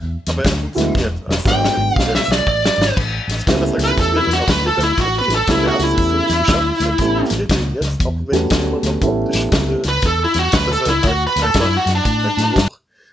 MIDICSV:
0, 0, Header, 1, 5, 480
1, 0, Start_track
1, 0, Tempo, 504626
1, 895, Time_signature, 4, 2, 24, 8
1, 12062, End_track
2, 0, Start_track
2, 0, Title_t, "Lead electric guitar"
2, 0, Program_c, 0, 29
2, 1407, Note_on_c, 0, 79, 99
2, 1864, Note_off_c, 0, 79, 0
2, 1864, Note_on_c, 0, 77, 99
2, 2012, Note_off_c, 0, 77, 0
2, 2047, Note_on_c, 0, 76, 74
2, 2186, Note_off_c, 0, 76, 0
2, 2207, Note_on_c, 0, 74, 72
2, 2346, Note_off_c, 0, 74, 0
2, 2358, Note_on_c, 0, 74, 79
2, 2811, Note_off_c, 0, 74, 0
2, 3652, Note_on_c, 0, 71, 82
2, 3788, Note_off_c, 0, 71, 0
2, 3808, Note_on_c, 0, 69, 73
2, 3946, Note_off_c, 0, 69, 0
2, 3964, Note_on_c, 0, 64, 67
2, 4121, Note_off_c, 0, 64, 0
2, 4121, Note_on_c, 0, 66, 78
2, 4262, Note_off_c, 0, 66, 0
2, 4276, Note_on_c, 0, 71, 90
2, 4420, Note_off_c, 0, 71, 0
2, 4442, Note_on_c, 0, 69, 73
2, 4583, Note_off_c, 0, 69, 0
2, 4598, Note_on_c, 0, 64, 77
2, 4741, Note_off_c, 0, 64, 0
2, 4764, Note_on_c, 0, 66, 70
2, 4904, Note_off_c, 0, 66, 0
2, 4932, Note_on_c, 0, 71, 74
2, 5068, Note_off_c, 0, 71, 0
2, 5093, Note_on_c, 0, 69, 85
2, 5229, Note_off_c, 0, 69, 0
2, 5237, Note_on_c, 0, 64, 65
2, 5380, Note_off_c, 0, 64, 0
2, 5398, Note_on_c, 0, 66, 72
2, 5552, Note_off_c, 0, 66, 0
2, 5552, Note_on_c, 0, 64, 82
2, 6945, Note_off_c, 0, 64, 0
2, 9403, Note_on_c, 0, 71, 85
2, 9546, Note_off_c, 0, 71, 0
2, 9572, Note_on_c, 0, 69, 69
2, 9711, Note_off_c, 0, 69, 0
2, 9742, Note_on_c, 0, 64, 81
2, 9884, Note_off_c, 0, 64, 0
2, 9884, Note_on_c, 0, 66, 72
2, 10027, Note_off_c, 0, 66, 0
2, 10043, Note_on_c, 0, 71, 78
2, 10186, Note_off_c, 0, 71, 0
2, 10202, Note_on_c, 0, 69, 65
2, 10346, Note_off_c, 0, 69, 0
2, 10364, Note_on_c, 0, 64, 78
2, 10531, Note_off_c, 0, 64, 0
2, 10531, Note_on_c, 0, 66, 74
2, 10670, Note_off_c, 0, 66, 0
2, 10717, Note_on_c, 0, 71, 74
2, 10844, Note_off_c, 0, 71, 0
2, 10872, Note_on_c, 0, 69, 89
2, 11002, Note_off_c, 0, 69, 0
2, 11041, Note_on_c, 0, 64, 73
2, 11193, Note_off_c, 0, 64, 0
2, 11193, Note_on_c, 0, 66, 76
2, 11323, Note_off_c, 0, 66, 0
2, 11367, Note_on_c, 0, 62, 68
2, 12062, Note_off_c, 0, 62, 0
2, 12062, End_track
3, 0, Start_track
3, 0, Title_t, "Upright piano"
3, 0, Program_c, 1, 0
3, 710, Note_on_c, 1, 54, 64
3, 718, Note_on_c, 1, 56, 64
3, 720, Note_on_c, 1, 64, 79
3, 724, Note_on_c, 1, 59, 58
3, 873, Note_off_c, 1, 54, 0
3, 877, Note_off_c, 1, 56, 0
3, 878, Note_off_c, 1, 64, 0
3, 880, Note_off_c, 1, 59, 0
3, 1376, Note_on_c, 1, 54, 51
3, 1378, Note_on_c, 1, 56, 50
3, 1379, Note_on_c, 1, 62, 59
3, 1382, Note_on_c, 1, 59, 49
3, 2098, Note_off_c, 1, 54, 0
3, 2099, Note_off_c, 1, 56, 0
3, 2099, Note_off_c, 1, 62, 0
3, 2101, Note_off_c, 1, 59, 0
3, 3294, Note_on_c, 1, 59, 64
3, 3297, Note_on_c, 1, 55, 62
3, 3299, Note_on_c, 1, 57, 59
3, 3300, Note_on_c, 1, 64, 71
3, 3303, Note_on_c, 1, 61, 60
3, 4017, Note_off_c, 1, 59, 0
3, 4018, Note_off_c, 1, 55, 0
3, 4019, Note_off_c, 1, 57, 0
3, 4020, Note_off_c, 1, 64, 0
3, 4021, Note_off_c, 1, 61, 0
3, 5217, Note_on_c, 1, 55, 62
3, 5219, Note_on_c, 1, 59, 55
3, 5219, Note_on_c, 1, 61, 59
3, 5222, Note_on_c, 1, 57, 60
3, 5223, Note_on_c, 1, 64, 71
3, 5939, Note_off_c, 1, 55, 0
3, 5940, Note_off_c, 1, 59, 0
3, 5940, Note_off_c, 1, 61, 0
3, 5941, Note_off_c, 1, 57, 0
3, 5942, Note_off_c, 1, 64, 0
3, 6660, Note_on_c, 1, 55, 57
3, 6660, Note_on_c, 1, 61, 54
3, 6661, Note_on_c, 1, 57, 55
3, 6662, Note_on_c, 1, 64, 63
3, 6663, Note_on_c, 1, 59, 52
3, 6931, Note_off_c, 1, 55, 0
3, 6931, Note_off_c, 1, 57, 0
3, 6931, Note_off_c, 1, 61, 0
3, 6932, Note_off_c, 1, 59, 0
3, 6932, Note_off_c, 1, 64, 0
3, 7911, Note_on_c, 1, 55, 63
3, 7916, Note_on_c, 1, 61, 68
3, 7918, Note_on_c, 1, 57, 66
3, 7918, Note_on_c, 1, 59, 61
3, 7919, Note_on_c, 1, 66, 75
3, 8537, Note_off_c, 1, 55, 0
3, 8539, Note_off_c, 1, 61, 0
3, 8540, Note_off_c, 1, 57, 0
3, 8540, Note_off_c, 1, 59, 0
3, 8541, Note_off_c, 1, 66, 0
3, 8576, Note_on_c, 1, 55, 70
3, 8578, Note_on_c, 1, 59, 61
3, 8579, Note_on_c, 1, 57, 68
3, 8580, Note_on_c, 1, 61, 60
3, 8582, Note_on_c, 1, 64, 72
3, 9301, Note_off_c, 1, 55, 0
3, 9301, Note_off_c, 1, 59, 0
3, 9302, Note_off_c, 1, 57, 0
3, 9303, Note_off_c, 1, 61, 0
3, 9304, Note_off_c, 1, 64, 0
3, 12062, End_track
4, 0, Start_track
4, 0, Title_t, "Fingered electric bass"
4, 0, Program_c, 2, 33
4, 0, Note_on_c, 2, 40, 73
4, 151, Note_off_c, 2, 40, 0
4, 256, Note_on_c, 2, 40, 87
4, 372, Note_off_c, 2, 40, 0
4, 421, Note_on_c, 2, 38, 83
4, 628, Note_off_c, 2, 38, 0
4, 728, Note_on_c, 2, 38, 83
4, 846, Note_off_c, 2, 38, 0
4, 902, Note_on_c, 2, 28, 84
4, 1109, Note_off_c, 2, 28, 0
4, 1213, Note_on_c, 2, 28, 86
4, 1329, Note_off_c, 2, 28, 0
4, 1385, Note_on_c, 2, 32, 83
4, 1591, Note_off_c, 2, 32, 0
4, 1685, Note_on_c, 2, 32, 91
4, 1803, Note_off_c, 2, 32, 0
4, 1861, Note_on_c, 2, 35, 82
4, 2068, Note_off_c, 2, 35, 0
4, 2169, Note_on_c, 2, 35, 75
4, 2286, Note_off_c, 2, 35, 0
4, 2345, Note_on_c, 2, 33, 78
4, 2550, Note_off_c, 2, 33, 0
4, 2642, Note_on_c, 2, 32, 83
4, 2761, Note_off_c, 2, 32, 0
4, 2821, Note_on_c, 2, 33, 82
4, 3028, Note_off_c, 2, 33, 0
4, 3117, Note_on_c, 2, 33, 81
4, 3238, Note_off_c, 2, 33, 0
4, 3304, Note_on_c, 2, 37, 76
4, 3510, Note_off_c, 2, 37, 0
4, 3594, Note_on_c, 2, 37, 88
4, 3716, Note_off_c, 2, 37, 0
4, 3781, Note_on_c, 2, 40, 77
4, 3988, Note_off_c, 2, 40, 0
4, 4065, Note_on_c, 2, 40, 82
4, 4190, Note_off_c, 2, 40, 0
4, 4259, Note_on_c, 2, 38, 78
4, 4466, Note_off_c, 2, 38, 0
4, 4546, Note_on_c, 2, 38, 90
4, 4670, Note_off_c, 2, 38, 0
4, 4731, Note_on_c, 2, 33, 82
4, 4941, Note_off_c, 2, 33, 0
4, 5023, Note_on_c, 2, 33, 80
4, 5149, Note_off_c, 2, 33, 0
4, 5208, Note_on_c, 2, 37, 78
4, 5419, Note_off_c, 2, 37, 0
4, 5510, Note_on_c, 2, 37, 88
4, 5633, Note_off_c, 2, 37, 0
4, 5685, Note_on_c, 2, 40, 80
4, 5897, Note_off_c, 2, 40, 0
4, 5988, Note_on_c, 2, 40, 86
4, 6112, Note_off_c, 2, 40, 0
4, 6161, Note_on_c, 2, 38, 84
4, 6375, Note_off_c, 2, 38, 0
4, 6470, Note_on_c, 2, 38, 87
4, 6593, Note_off_c, 2, 38, 0
4, 6644, Note_on_c, 2, 33, 83
4, 6857, Note_off_c, 2, 33, 0
4, 6952, Note_on_c, 2, 33, 89
4, 7075, Note_off_c, 2, 33, 0
4, 7128, Note_on_c, 2, 37, 80
4, 7340, Note_off_c, 2, 37, 0
4, 7428, Note_on_c, 2, 37, 91
4, 7553, Note_off_c, 2, 37, 0
4, 7605, Note_on_c, 2, 40, 87
4, 7818, Note_off_c, 2, 40, 0
4, 7915, Note_on_c, 2, 40, 89
4, 8037, Note_off_c, 2, 40, 0
4, 8092, Note_on_c, 2, 38, 81
4, 8303, Note_off_c, 2, 38, 0
4, 8399, Note_on_c, 2, 38, 86
4, 8521, Note_off_c, 2, 38, 0
4, 8572, Note_on_c, 2, 33, 80
4, 8783, Note_off_c, 2, 33, 0
4, 8881, Note_on_c, 2, 33, 87
4, 9002, Note_off_c, 2, 33, 0
4, 9060, Note_on_c, 2, 37, 78
4, 9268, Note_off_c, 2, 37, 0
4, 9366, Note_on_c, 2, 37, 96
4, 9486, Note_off_c, 2, 37, 0
4, 9535, Note_on_c, 2, 40, 85
4, 9746, Note_off_c, 2, 40, 0
4, 9842, Note_on_c, 2, 40, 77
4, 9963, Note_off_c, 2, 40, 0
4, 10014, Note_on_c, 2, 38, 86
4, 10225, Note_off_c, 2, 38, 0
4, 10331, Note_on_c, 2, 37, 85
4, 10449, Note_off_c, 2, 37, 0
4, 10495, Note_on_c, 2, 38, 83
4, 10706, Note_off_c, 2, 38, 0
4, 10805, Note_on_c, 2, 38, 82
4, 10926, Note_off_c, 2, 38, 0
4, 10980, Note_on_c, 2, 42, 77
4, 11189, Note_off_c, 2, 42, 0
4, 11280, Note_on_c, 2, 42, 87
4, 11402, Note_off_c, 2, 42, 0
4, 11464, Note_on_c, 2, 45, 74
4, 11672, Note_off_c, 2, 45, 0
4, 11769, Note_on_c, 2, 45, 84
4, 11888, Note_off_c, 2, 45, 0
4, 11947, Note_on_c, 2, 43, 81
4, 12062, Note_off_c, 2, 43, 0
4, 12062, End_track
5, 0, Start_track
5, 0, Title_t, "Drums"
5, 250, Note_on_c, 9, 42, 55
5, 266, Note_on_c, 9, 38, 35
5, 346, Note_off_c, 9, 42, 0
5, 361, Note_off_c, 9, 38, 0
5, 421, Note_on_c, 9, 42, 67
5, 424, Note_on_c, 9, 36, 80
5, 436, Note_on_c, 9, 38, 100
5, 516, Note_off_c, 9, 42, 0
5, 519, Note_off_c, 9, 36, 0
5, 531, Note_off_c, 9, 38, 0
5, 739, Note_on_c, 9, 42, 59
5, 754, Note_on_c, 9, 38, 33
5, 834, Note_off_c, 9, 42, 0
5, 849, Note_off_c, 9, 38, 0
5, 904, Note_on_c, 9, 36, 80
5, 922, Note_on_c, 9, 38, 55
5, 999, Note_off_c, 9, 36, 0
5, 1017, Note_off_c, 9, 38, 0
5, 1243, Note_on_c, 9, 38, 62
5, 1338, Note_off_c, 9, 38, 0
5, 1384, Note_on_c, 9, 36, 87
5, 1398, Note_on_c, 9, 38, 54
5, 1479, Note_off_c, 9, 36, 0
5, 1493, Note_off_c, 9, 38, 0
5, 1565, Note_on_c, 9, 38, 68
5, 1660, Note_off_c, 9, 38, 0
5, 1868, Note_on_c, 9, 36, 77
5, 1894, Note_on_c, 9, 38, 68
5, 1963, Note_off_c, 9, 36, 0
5, 1989, Note_off_c, 9, 38, 0
5, 2043, Note_on_c, 9, 38, 64
5, 2139, Note_off_c, 9, 38, 0
5, 2203, Note_on_c, 9, 38, 81
5, 2298, Note_off_c, 9, 38, 0
5, 2348, Note_on_c, 9, 36, 84
5, 2443, Note_off_c, 9, 36, 0
5, 2525, Note_on_c, 9, 38, 92
5, 2620, Note_off_c, 9, 38, 0
5, 2678, Note_on_c, 9, 38, 81
5, 2773, Note_off_c, 9, 38, 0
5, 2826, Note_on_c, 9, 36, 80
5, 2828, Note_on_c, 9, 49, 85
5, 2843, Note_on_c, 9, 38, 28
5, 2921, Note_off_c, 9, 36, 0
5, 2923, Note_off_c, 9, 49, 0
5, 2939, Note_off_c, 9, 38, 0
5, 3132, Note_on_c, 9, 42, 61
5, 3148, Note_on_c, 9, 38, 35
5, 3228, Note_off_c, 9, 42, 0
5, 3243, Note_off_c, 9, 38, 0
5, 3301, Note_on_c, 9, 42, 77
5, 3302, Note_on_c, 9, 36, 77
5, 3316, Note_on_c, 9, 38, 104
5, 3396, Note_off_c, 9, 42, 0
5, 3397, Note_off_c, 9, 36, 0
5, 3411, Note_off_c, 9, 38, 0
5, 3606, Note_on_c, 9, 42, 57
5, 3621, Note_on_c, 9, 38, 31
5, 3701, Note_off_c, 9, 42, 0
5, 3716, Note_off_c, 9, 38, 0
5, 3782, Note_on_c, 9, 36, 77
5, 3785, Note_on_c, 9, 42, 73
5, 3801, Note_on_c, 9, 38, 26
5, 3877, Note_off_c, 9, 36, 0
5, 3880, Note_off_c, 9, 42, 0
5, 3896, Note_off_c, 9, 38, 0
5, 4099, Note_on_c, 9, 42, 52
5, 4114, Note_on_c, 9, 38, 33
5, 4194, Note_off_c, 9, 42, 0
5, 4209, Note_off_c, 9, 38, 0
5, 4257, Note_on_c, 9, 42, 76
5, 4259, Note_on_c, 9, 36, 75
5, 4272, Note_on_c, 9, 38, 99
5, 4352, Note_off_c, 9, 42, 0
5, 4354, Note_off_c, 9, 36, 0
5, 4368, Note_off_c, 9, 38, 0
5, 4569, Note_on_c, 9, 42, 57
5, 4584, Note_on_c, 9, 38, 32
5, 4664, Note_off_c, 9, 42, 0
5, 4679, Note_off_c, 9, 38, 0
5, 4735, Note_on_c, 9, 36, 78
5, 4736, Note_on_c, 9, 42, 78
5, 4751, Note_on_c, 9, 38, 29
5, 4830, Note_off_c, 9, 36, 0
5, 4831, Note_off_c, 9, 42, 0
5, 4846, Note_off_c, 9, 38, 0
5, 5042, Note_on_c, 9, 42, 58
5, 5057, Note_on_c, 9, 38, 34
5, 5137, Note_off_c, 9, 42, 0
5, 5152, Note_off_c, 9, 38, 0
5, 5205, Note_on_c, 9, 42, 77
5, 5210, Note_on_c, 9, 36, 74
5, 5221, Note_on_c, 9, 38, 94
5, 5301, Note_off_c, 9, 42, 0
5, 5306, Note_off_c, 9, 36, 0
5, 5316, Note_off_c, 9, 38, 0
5, 5511, Note_on_c, 9, 42, 56
5, 5527, Note_on_c, 9, 38, 32
5, 5606, Note_off_c, 9, 42, 0
5, 5622, Note_off_c, 9, 38, 0
5, 5683, Note_on_c, 9, 42, 76
5, 5686, Note_on_c, 9, 36, 78
5, 5778, Note_off_c, 9, 42, 0
5, 5781, Note_off_c, 9, 36, 0
5, 5989, Note_on_c, 9, 42, 62
5, 6004, Note_on_c, 9, 38, 32
5, 6084, Note_off_c, 9, 42, 0
5, 6099, Note_off_c, 9, 38, 0
5, 6157, Note_on_c, 9, 42, 77
5, 6166, Note_on_c, 9, 36, 80
5, 6172, Note_on_c, 9, 38, 96
5, 6252, Note_off_c, 9, 42, 0
5, 6261, Note_off_c, 9, 36, 0
5, 6268, Note_off_c, 9, 38, 0
5, 6470, Note_on_c, 9, 42, 60
5, 6486, Note_on_c, 9, 38, 33
5, 6565, Note_off_c, 9, 42, 0
5, 6581, Note_off_c, 9, 38, 0
5, 6640, Note_on_c, 9, 42, 77
5, 6647, Note_on_c, 9, 36, 74
5, 6655, Note_on_c, 9, 38, 30
5, 6735, Note_off_c, 9, 42, 0
5, 6742, Note_off_c, 9, 36, 0
5, 6750, Note_off_c, 9, 38, 0
5, 6942, Note_on_c, 9, 42, 65
5, 6958, Note_on_c, 9, 38, 37
5, 7037, Note_off_c, 9, 42, 0
5, 7053, Note_off_c, 9, 38, 0
5, 7128, Note_on_c, 9, 42, 85
5, 7129, Note_on_c, 9, 36, 82
5, 7143, Note_on_c, 9, 38, 95
5, 7223, Note_off_c, 9, 42, 0
5, 7224, Note_off_c, 9, 36, 0
5, 7238, Note_off_c, 9, 38, 0
5, 7436, Note_on_c, 9, 42, 56
5, 7452, Note_on_c, 9, 38, 33
5, 7531, Note_off_c, 9, 42, 0
5, 7547, Note_off_c, 9, 38, 0
5, 7609, Note_on_c, 9, 42, 72
5, 7612, Note_on_c, 9, 36, 76
5, 7704, Note_off_c, 9, 42, 0
5, 7707, Note_off_c, 9, 36, 0
5, 7924, Note_on_c, 9, 42, 61
5, 7939, Note_on_c, 9, 38, 32
5, 8019, Note_off_c, 9, 42, 0
5, 8034, Note_off_c, 9, 38, 0
5, 8085, Note_on_c, 9, 42, 81
5, 8094, Note_on_c, 9, 36, 75
5, 8101, Note_on_c, 9, 38, 100
5, 8180, Note_off_c, 9, 42, 0
5, 8189, Note_off_c, 9, 36, 0
5, 8196, Note_off_c, 9, 38, 0
5, 8399, Note_on_c, 9, 42, 57
5, 8414, Note_on_c, 9, 38, 34
5, 8494, Note_off_c, 9, 42, 0
5, 8510, Note_off_c, 9, 38, 0
5, 8574, Note_on_c, 9, 42, 73
5, 8576, Note_on_c, 9, 36, 77
5, 8669, Note_off_c, 9, 42, 0
5, 8671, Note_off_c, 9, 36, 0
5, 8875, Note_on_c, 9, 42, 64
5, 8891, Note_on_c, 9, 38, 34
5, 8970, Note_off_c, 9, 42, 0
5, 8986, Note_off_c, 9, 38, 0
5, 9052, Note_on_c, 9, 42, 77
5, 9058, Note_on_c, 9, 36, 81
5, 9067, Note_on_c, 9, 38, 95
5, 9147, Note_off_c, 9, 42, 0
5, 9153, Note_off_c, 9, 36, 0
5, 9163, Note_off_c, 9, 38, 0
5, 9355, Note_on_c, 9, 42, 61
5, 9370, Note_on_c, 9, 38, 34
5, 9450, Note_off_c, 9, 42, 0
5, 9465, Note_off_c, 9, 38, 0
5, 9531, Note_on_c, 9, 42, 74
5, 9538, Note_on_c, 9, 36, 74
5, 9546, Note_on_c, 9, 38, 29
5, 9626, Note_off_c, 9, 42, 0
5, 9633, Note_off_c, 9, 36, 0
5, 9641, Note_off_c, 9, 38, 0
5, 9834, Note_on_c, 9, 42, 62
5, 9849, Note_on_c, 9, 38, 33
5, 9929, Note_off_c, 9, 42, 0
5, 9945, Note_off_c, 9, 38, 0
5, 10005, Note_on_c, 9, 42, 80
5, 10018, Note_on_c, 9, 36, 77
5, 10021, Note_on_c, 9, 38, 101
5, 10100, Note_off_c, 9, 42, 0
5, 10113, Note_off_c, 9, 36, 0
5, 10116, Note_off_c, 9, 38, 0
5, 10322, Note_on_c, 9, 42, 59
5, 10337, Note_on_c, 9, 38, 35
5, 10417, Note_off_c, 9, 42, 0
5, 10432, Note_off_c, 9, 38, 0
5, 10491, Note_on_c, 9, 42, 79
5, 10501, Note_on_c, 9, 36, 83
5, 10586, Note_off_c, 9, 42, 0
5, 10596, Note_off_c, 9, 36, 0
5, 10809, Note_on_c, 9, 42, 72
5, 10824, Note_on_c, 9, 38, 35
5, 10904, Note_off_c, 9, 42, 0
5, 10919, Note_off_c, 9, 38, 0
5, 10976, Note_on_c, 9, 42, 81
5, 10983, Note_on_c, 9, 36, 84
5, 10991, Note_on_c, 9, 38, 104
5, 11071, Note_off_c, 9, 42, 0
5, 11078, Note_off_c, 9, 36, 0
5, 11087, Note_off_c, 9, 38, 0
5, 11289, Note_on_c, 9, 42, 57
5, 11305, Note_on_c, 9, 38, 35
5, 11384, Note_off_c, 9, 42, 0
5, 11400, Note_off_c, 9, 38, 0
5, 11462, Note_on_c, 9, 42, 77
5, 11465, Note_on_c, 9, 36, 77
5, 11557, Note_off_c, 9, 42, 0
5, 11560, Note_off_c, 9, 36, 0
5, 11777, Note_on_c, 9, 42, 62
5, 11793, Note_on_c, 9, 38, 31
5, 11873, Note_off_c, 9, 42, 0
5, 11888, Note_off_c, 9, 38, 0
5, 11948, Note_on_c, 9, 36, 78
5, 11951, Note_on_c, 9, 42, 80
5, 11966, Note_on_c, 9, 38, 98
5, 12043, Note_off_c, 9, 36, 0
5, 12046, Note_off_c, 9, 42, 0
5, 12061, Note_off_c, 9, 38, 0
5, 12062, End_track
0, 0, End_of_file